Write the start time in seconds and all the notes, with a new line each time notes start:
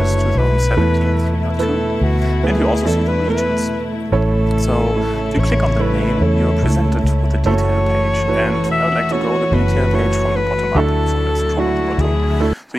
Already playing: F#1 D3 F#3 A3 D4 E4 F#4 G#4 A4 B4 C#5
0.35 B1 B4
0.77 E2 B2 E3 A3 B3 E4 A4 B4
1.59 A3 B3 E4 A4 B4
2.01 D2 F#4
2.43 A3 B3 E4 G#4 B4
2.85 E2 A3 B3 E4 A4 D5
3.08 B4
3.27 A3 B3 E4 A4 B4
4.12 A1 A2 C#3 A3 C#4 E4 A4 C#5
4.96 A3 C#4 E4 A4 C#5
5.37 A1 C#5
5.79 A3 C#4 E4 A4 B4 C#5
6.21 E2 A3 C#4 E4 A4 C#5
6.62 C#2 A3 C#4 E4 A4 C#5
7.03 C#2
7.45 F#1 E3 A3 C#4 E4 F#4 A4 C#5
8.28 A3 C#4 E4 F#4 B4
8.69 E1 E5
9.10 A3 C#4 E4 F#4 A4 C#5
9.52 F#1 A3 C#4 E4 F#4 B4
9.93 A3 C#4 E4 F#4 B4 C#5
10.36 B4
10.75 D2 D3 F#3 A3 D4 E4 F#4 A4
11.58 A3 D4 E4 F#4
11.98 D2 G#4
12.40 A3 D4 E4 F#4 A4